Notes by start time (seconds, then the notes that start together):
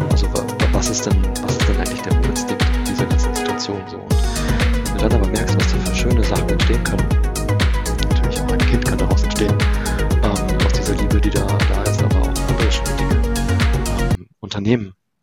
Already playing: G#2 B2 G#3 D#4 A#4
0.11 B3 G#4, kick, shaker
0.23 G#1 A#4, shaker
0.36 G#1 G#5, open hi-hat, shaker
0.48 G#1 A#4, shaker
0.61 G#4, kick, clap, shaker
0.73 G#1 F#4, low conga, shaker
0.86 G#1 D#5, open hi-hat, shaker
0.98 G#1 B4, shaker
1.11 B3 G#4, kick, shaker
1.23 G#1 A#4, shaker
1.36 G#1 G#5, open hi-hat, shaker
1.48 G#2 A#4, low conga, shaker
1.61 G#4, kick, clap, shaker
1.73 G#1 F#4, shaker
1.86 A#1 D#5, open hi-hat, shaker
1.98 G#1 B4, shaker
2.11 B3 G#4, kick, shaker
2.23 G#1 A#4, clap, low conga, shaker
2.36 G#1 G#5, open hi-hat, shaker
2.48 G#1 A#4, shaker
2.61 B3 G#4, kick, clap, shaker
2.73 G#1 A#4, shaker
2.86 G#1 G#5, open hi-hat, shaker
2.99 G#1 A#4, low conga, shaker
3.11 B3 G#4, kick, shaker
3.24 G#1 A#4, shaker
3.36 G#1 B3 G#4, open hi-hat, shaker
3.48 G#2 A#4, shaker
4.11 B2 G#3 A#3 D#4 G#4, kick, crash, shaker
4.24 G#1 F#4, shaker
4.36 G#1 D#5, open hi-hat, shaker
4.49 G#1 B4, low conga, shaker
4.61 B4, kick, clap, shaker
4.73 G#1 B4, shaker
4.86 G#1 G#4, open hi-hat, shaker
4.98 G#1 B4, shaker
5.11 F#3 G#4, kick, low conga, shaker
5.23 G#1 A#4, shaker
5.36 G#1 G#5, open hi-hat, shaker
5.49 G#2 A#4, shaker
5.61 G#4, kick, clap, shaker
5.73 G#1 F#4, low conga, shaker
5.86 A#1 D#5, open hi-hat, shaker
5.98 G#1 B4, shaker
6.11 F3 B4, kick, shaker
6.23 G#1 B4, clap, shaker
6.36 G#1 G#4, open hi-hat, low conga, shaker
6.48 G#1 B4, shaker
6.61 G#4, kick, clap, shaker
6.73 G#1 A#4, shaker
6.86 G#1 G#5, open hi-hat, shaker
6.99 G#1 A#4, low conga, shaker
7.11 G#4, kick, shaker
7.24 G#1 F#4, shaker
7.36 G#1 D#5, open hi-hat, shaker
7.49 G#2 B4, shaker
7.61 B4, kick, clap, low conga, shaker
7.73 G#1 B4, shaker
7.86 A#1 G#4, open hi-hat, shaker
7.99 G#1 B4, shaker
8.11 B3 G#4, kick, shaker
8.24 G#1 A#4, low conga, shaker
8.36 G#1 G#5, open hi-hat, shaker
8.48 G#1 A#4, shaker
8.61 G#4, kick, clap, shaker
8.74 G#1 F#4, shaker
8.86 G#1 D#5, open hi-hat, low conga, shaker
8.99 G#1 B4, shaker
9.11 G#3 B4, kick, shaker
9.24 G#1 B4, shaker
9.36 G#1 G#4, open hi-hat, shaker
9.49 G#2 B4, low conga, shaker
9.61 G#4, kick, clap, shaker
9.74 G#1 A#4, shaker
9.86 A#1 G#5, open hi-hat, shaker
9.99 G#1 A#4, shaker
10.11 F#3 G#4, kick, low conga, shaker
10.24 G#1 F#4, clap, shaker
10.36 G#1 D#5, open hi-hat, shaker
10.49 G#1 B4, shaker
10.61 B4, kick, clap, shaker
10.74 G#1 B4, low conga, shaker
10.86 G#1 G#4, open hi-hat, shaker
10.99 G#1 B4, shaker
11.11 G#4, kick, shaker
11.24 G#1 A#4, shaker
11.36 G#1 G#5, open hi-hat, low conga, shaker
11.49 G#2 A#4, shaker
11.61 G#4, kick, clap, shaker
11.74 G#1 F#4, shaker
11.86 G#2 D#5, open hi-hat, shaker
11.99 G#2 B4, low conga, shaker
12.11 C#3 F#3 C#4 F4 G#4 A#4, kick, shaker
12.24 F#1 F#4, shaker
12.36 F#1 D#5, open hi-hat, ride, shaker
12.48 F#1 A#4, low conga, shaker
12.61 A#4, kick, clap, shaker
12.74 F#1 A#4, shaker
12.86 F#1 G#4, open hi-hat, ride, shaker
12.98 F#1 A#4, shaker
13.11 A#3 G#4, kick, low conga, shaker
13.23 F#1 A#4, shaker
13.36 F#1 G#5, open hi-hat, ride, shaker
13.48 F#2 A#4, shaker
13.61 G#4, kick, clap, shaker
13.73 F#1 F#4, low conga, shaker
13.86 G#1 D#5, open hi-hat, ride, shaker
13.99 F#1 A#4, shaker
14.11 G#3 A#4, kick, shaker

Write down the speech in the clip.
Mhm. Also was ist denn, was ist denn eigentlich der Urinstinkt dieser ganzen Situation so? Und wenn du dann aber merkst, was da für schöne Sachen entstehen können, natürlich auch ein Kind kann daraus entstehen, ähm, aus dieser Liebe, die da, da ist, aber auch andere schöne Dinge, ähm, Unternehmen,